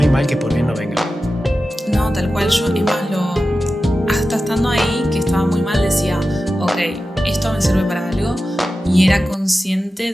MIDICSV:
0, 0, Header, 1, 6, 480
1, 0, Start_track
1, 0, Tempo, 952381
1, 974, Time_signature, 4, 2, 24, 8
1, 4709, End_track
2, 0, Start_track
2, 0, Title_t, "Lead electric guitar"
2, 0, Program_c, 0, 29
2, 0, Note_on_c, 0, 74, 105
2, 732, Note_off_c, 0, 74, 0
2, 734, Note_on_c, 0, 72, 99
2, 1215, Note_on_c, 0, 70, 90
2, 1228, Note_off_c, 0, 72, 0
2, 1437, Note_off_c, 0, 70, 0
2, 1455, Note_on_c, 0, 72, 95
2, 1520, Note_off_c, 0, 72, 0
2, 1694, Note_on_c, 0, 68, 88
2, 2394, Note_off_c, 0, 68, 0
2, 2417, Note_on_c, 0, 70, 93
2, 2894, Note_on_c, 0, 74, 102
2, 2910, Note_off_c, 0, 70, 0
2, 3610, Note_off_c, 0, 74, 0
2, 3616, Note_on_c, 0, 74, 105
2, 4574, Note_off_c, 0, 74, 0
2, 4576, Note_on_c, 0, 72, 97
2, 4709, Note_off_c, 0, 72, 0
2, 4709, End_track
3, 0, Start_track
3, 0, Title_t, "Ambient pad"
3, 0, Program_c, 1, 92
3, 0, Note_on_c, 1, 51, 81
3, 0, Note_on_c, 1, 55, 71
3, 0, Note_on_c, 1, 58, 74
3, 0, Note_on_c, 1, 65, 90
3, 0, Note_on_c, 1, 74, 77
3, 713, Note_off_c, 1, 65, 0
3, 716, Note_off_c, 1, 51, 0
3, 716, Note_off_c, 1, 55, 0
3, 716, Note_off_c, 1, 74, 0
3, 731, Note_on_c, 1, 53, 79
3, 731, Note_on_c, 1, 63, 71
3, 732, Note_on_c, 1, 79, 92
3, 733, Note_on_c, 1, 56, 73
3, 1683, Note_off_c, 1, 63, 0
3, 1692, Note_on_c, 1, 65, 73
3, 2873, Note_off_c, 1, 56, 0
3, 2881, Note_off_c, 1, 65, 0
3, 2896, Note_on_c, 1, 55, 74
3, 2897, Note_on_c, 1, 62, 74
3, 4709, Note_off_c, 1, 53, 0
3, 4709, Note_off_c, 1, 55, 0
3, 4709, Note_off_c, 1, 58, 0
3, 4709, Note_off_c, 1, 62, 0
3, 4709, Note_off_c, 1, 79, 0
3, 4709, End_track
4, 0, Start_track
4, 0, Title_t, "Tine electric piano"
4, 0, Program_c, 2, 4
4, 0, Control_c, 2, 64, 127
4, 0, Note_on_c, 2, 53, 84
4, 0, Note_on_c, 2, 62, 80
4, 0, Note_on_c, 2, 63, 81
4, 0, Note_on_c, 2, 67, 99
4, 10, Note_off_c, 2, 53, 0
4, 10, Note_on_c, 2, 53, 92
4, 13, Note_off_c, 2, 62, 0
4, 13, Note_on_c, 2, 62, 86
4, 15, Note_off_c, 2, 63, 0
4, 15, Note_on_c, 2, 63, 83
4, 18, Note_on_c, 2, 72, 101
4, 106, Note_off_c, 2, 53, 0
4, 108, Note_off_c, 2, 62, 0
4, 109, Note_off_c, 2, 63, 0
4, 110, Note_off_c, 2, 72, 0
4, 741, Note_off_c, 2, 67, 0
4, 741, Control_c, 2, 64, 0
4, 833, Control_c, 2, 64, 127
4, 967, Note_on_c, 2, 51, 91
4, 973, Note_on_c, 2, 56, 84
4, 977, Note_on_c, 2, 58, 83
4, 982, Note_on_c, 2, 79, 99
4, 1903, Note_off_c, 2, 51, 0
4, 1906, Note_off_c, 2, 56, 0
4, 1908, Note_off_c, 2, 58, 0
4, 1911, Note_off_c, 2, 79, 0
4, 1930, Note_on_c, 2, 51, 89
4, 1934, Note_on_c, 2, 56, 84
4, 1936, Note_on_c, 2, 58, 80
4, 1939, Note_on_c, 2, 70, 99
4, 2026, Note_off_c, 2, 51, 0
4, 2028, Note_off_c, 2, 56, 0
4, 2029, Note_off_c, 2, 58, 0
4, 2030, Note_off_c, 2, 70, 0
4, 2885, Note_on_c, 2, 53, 93
4, 2890, Note_on_c, 2, 58, 80
4, 2895, Note_on_c, 2, 62, 82
4, 2900, Note_on_c, 2, 67, 102
4, 2901, Control_c, 2, 64, 0
4, 2977, Control_c, 2, 64, 127
4, 3822, Note_off_c, 2, 53, 0
4, 3825, Note_off_c, 2, 58, 0
4, 3827, Note_off_c, 2, 62, 0
4, 3830, Note_off_c, 2, 67, 0
4, 3849, Note_on_c, 2, 53, 88
4, 3853, Note_on_c, 2, 58, 84
4, 3855, Note_on_c, 2, 62, 87
4, 3858, Note_on_c, 2, 72, 102
4, 3946, Note_off_c, 2, 53, 0
4, 3947, Note_off_c, 2, 58, 0
4, 3949, Note_off_c, 2, 62, 0
4, 3950, Note_off_c, 2, 72, 0
4, 4709, End_track
5, 0, Start_track
5, 0, Title_t, "Fretless electric bass"
5, 0, Program_c, 3, 35
5, 0, Note_on_c, 3, 39, 98
5, 78, Note_off_c, 3, 39, 0
5, 254, Note_on_c, 3, 39, 100
5, 342, Note_off_c, 3, 39, 0
5, 619, Note_on_c, 3, 34, 96
5, 699, Note_off_c, 3, 34, 0
5, 734, Note_on_c, 3, 29, 91
5, 822, Note_off_c, 3, 29, 0
5, 974, Note_on_c, 3, 29, 97
5, 1279, Note_off_c, 3, 29, 0
5, 1341, Note_on_c, 3, 41, 96
5, 1420, Note_off_c, 3, 41, 0
5, 1694, Note_on_c, 3, 29, 96
5, 1865, Note_off_c, 3, 29, 0
5, 1933, Note_on_c, 3, 41, 82
5, 2021, Note_off_c, 3, 41, 0
5, 2062, Note_on_c, 3, 29, 90
5, 2140, Note_off_c, 3, 29, 0
5, 2299, Note_on_c, 3, 29, 97
5, 2462, Note_off_c, 3, 29, 0
5, 2540, Note_on_c, 3, 39, 86
5, 2619, Note_off_c, 3, 39, 0
5, 2654, Note_on_c, 3, 41, 99
5, 2825, Note_off_c, 3, 41, 0
5, 2894, Note_on_c, 3, 31, 100
5, 3199, Note_off_c, 3, 31, 0
5, 3262, Note_on_c, 3, 43, 100
5, 3340, Note_off_c, 3, 43, 0
5, 3614, Note_on_c, 3, 31, 97
5, 3919, Note_off_c, 3, 31, 0
5, 4095, Note_on_c, 3, 31, 98
5, 4182, Note_off_c, 3, 31, 0
5, 4461, Note_on_c, 3, 41, 92
5, 4540, Note_off_c, 3, 41, 0
5, 4573, Note_on_c, 3, 38, 90
5, 4661, Note_off_c, 3, 38, 0
5, 4709, End_track
6, 0, Start_track
6, 0, Title_t, "Drums"
6, 13, Note_on_c, 9, 36, 124
6, 13, Note_on_c, 9, 42, 72
6, 13, Note_on_c, 9, 69, 43
6, 64, Note_off_c, 9, 36, 0
6, 64, Note_off_c, 9, 42, 0
6, 64, Note_off_c, 9, 69, 0
6, 140, Note_on_c, 9, 69, 27
6, 191, Note_off_c, 9, 69, 0
6, 255, Note_on_c, 9, 42, 65
6, 305, Note_off_c, 9, 42, 0
6, 382, Note_on_c, 9, 69, 54
6, 432, Note_off_c, 9, 69, 0
6, 494, Note_on_c, 9, 39, 125
6, 494, Note_on_c, 9, 42, 77
6, 494, Note_on_c, 9, 69, 44
6, 545, Note_off_c, 9, 39, 0
6, 545, Note_off_c, 9, 42, 0
6, 545, Note_off_c, 9, 69, 0
6, 621, Note_on_c, 9, 69, 27
6, 671, Note_off_c, 9, 69, 0
6, 733, Note_on_c, 9, 36, 106
6, 734, Note_on_c, 9, 42, 61
6, 784, Note_off_c, 9, 36, 0
6, 785, Note_off_c, 9, 42, 0
6, 861, Note_on_c, 9, 69, 55
6, 911, Note_off_c, 9, 69, 0
6, 974, Note_on_c, 9, 36, 122
6, 974, Note_on_c, 9, 42, 79
6, 974, Note_on_c, 9, 69, 48
6, 1024, Note_off_c, 9, 36, 0
6, 1024, Note_off_c, 9, 42, 0
6, 1024, Note_off_c, 9, 69, 0
6, 1100, Note_on_c, 9, 69, 27
6, 1150, Note_off_c, 9, 69, 0
6, 1214, Note_on_c, 9, 42, 62
6, 1265, Note_off_c, 9, 42, 0
6, 1340, Note_on_c, 9, 69, 60
6, 1390, Note_off_c, 9, 69, 0
6, 1454, Note_on_c, 9, 39, 119
6, 1454, Note_on_c, 9, 42, 76
6, 1454, Note_on_c, 9, 69, 46
6, 1504, Note_off_c, 9, 39, 0
6, 1504, Note_off_c, 9, 42, 0
6, 1504, Note_off_c, 9, 69, 0
6, 1580, Note_on_c, 9, 69, 28
6, 1630, Note_off_c, 9, 69, 0
6, 1693, Note_on_c, 9, 42, 66
6, 1694, Note_on_c, 9, 36, 58
6, 1744, Note_off_c, 9, 36, 0
6, 1744, Note_off_c, 9, 42, 0
6, 1820, Note_on_c, 9, 42, 35
6, 1820, Note_on_c, 9, 69, 55
6, 1870, Note_off_c, 9, 42, 0
6, 1870, Note_off_c, 9, 69, 0
6, 1933, Note_on_c, 9, 42, 74
6, 1933, Note_on_c, 9, 69, 42
6, 1934, Note_on_c, 9, 36, 116
6, 1984, Note_off_c, 9, 36, 0
6, 1984, Note_off_c, 9, 42, 0
6, 1984, Note_off_c, 9, 69, 0
6, 2061, Note_on_c, 9, 69, 29
6, 2111, Note_off_c, 9, 69, 0
6, 2175, Note_on_c, 9, 42, 62
6, 2225, Note_off_c, 9, 42, 0
6, 2300, Note_on_c, 9, 69, 53
6, 2350, Note_off_c, 9, 69, 0
6, 2414, Note_on_c, 9, 39, 117
6, 2414, Note_on_c, 9, 42, 74
6, 2414, Note_on_c, 9, 69, 46
6, 2465, Note_off_c, 9, 39, 0
6, 2465, Note_off_c, 9, 42, 0
6, 2465, Note_off_c, 9, 69, 0
6, 2541, Note_on_c, 9, 69, 26
6, 2591, Note_off_c, 9, 69, 0
6, 2654, Note_on_c, 9, 36, 62
6, 2655, Note_on_c, 9, 42, 63
6, 2704, Note_off_c, 9, 36, 0
6, 2705, Note_off_c, 9, 42, 0
6, 2780, Note_on_c, 9, 69, 57
6, 2831, Note_off_c, 9, 69, 0
6, 2893, Note_on_c, 9, 36, 115
6, 2894, Note_on_c, 9, 42, 79
6, 2894, Note_on_c, 9, 69, 49
6, 2944, Note_off_c, 9, 36, 0
6, 2945, Note_off_c, 9, 42, 0
6, 2945, Note_off_c, 9, 69, 0
6, 3020, Note_on_c, 9, 69, 30
6, 3071, Note_off_c, 9, 69, 0
6, 3134, Note_on_c, 9, 42, 68
6, 3184, Note_off_c, 9, 42, 0
6, 3261, Note_on_c, 9, 69, 57
6, 3311, Note_off_c, 9, 69, 0
6, 3373, Note_on_c, 9, 39, 114
6, 3373, Note_on_c, 9, 42, 82
6, 3373, Note_on_c, 9, 69, 50
6, 3424, Note_off_c, 9, 39, 0
6, 3424, Note_off_c, 9, 42, 0
6, 3424, Note_off_c, 9, 69, 0
6, 3500, Note_on_c, 9, 69, 28
6, 3550, Note_off_c, 9, 69, 0
6, 3614, Note_on_c, 9, 36, 56
6, 3614, Note_on_c, 9, 42, 69
6, 3664, Note_off_c, 9, 36, 0
6, 3665, Note_off_c, 9, 42, 0
6, 3741, Note_on_c, 9, 42, 38
6, 3741, Note_on_c, 9, 69, 58
6, 3792, Note_off_c, 9, 42, 0
6, 3792, Note_off_c, 9, 69, 0
6, 3854, Note_on_c, 9, 36, 116
6, 3854, Note_on_c, 9, 42, 74
6, 3854, Note_on_c, 9, 69, 49
6, 3904, Note_off_c, 9, 36, 0
6, 3904, Note_off_c, 9, 42, 0
6, 3904, Note_off_c, 9, 69, 0
6, 3981, Note_on_c, 9, 69, 29
6, 4032, Note_off_c, 9, 69, 0
6, 4094, Note_on_c, 9, 42, 64
6, 4145, Note_off_c, 9, 42, 0
6, 4220, Note_on_c, 9, 69, 59
6, 4271, Note_off_c, 9, 69, 0
6, 4334, Note_on_c, 9, 39, 115
6, 4334, Note_on_c, 9, 42, 78
6, 4334, Note_on_c, 9, 69, 48
6, 4385, Note_off_c, 9, 39, 0
6, 4385, Note_off_c, 9, 42, 0
6, 4385, Note_off_c, 9, 69, 0
6, 4460, Note_on_c, 9, 69, 29
6, 4511, Note_off_c, 9, 69, 0
6, 4574, Note_on_c, 9, 36, 98
6, 4574, Note_on_c, 9, 42, 65
6, 4624, Note_off_c, 9, 36, 0
6, 4625, Note_off_c, 9, 42, 0
6, 4709, End_track
0, 0, End_of_file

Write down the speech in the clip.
hay mal que por bien no venga. no, tal cual. Yo, es más, lo. Hasta estando ahí, que estaba muy mal, decía, ok, esto me sirve para algo. Y era consciente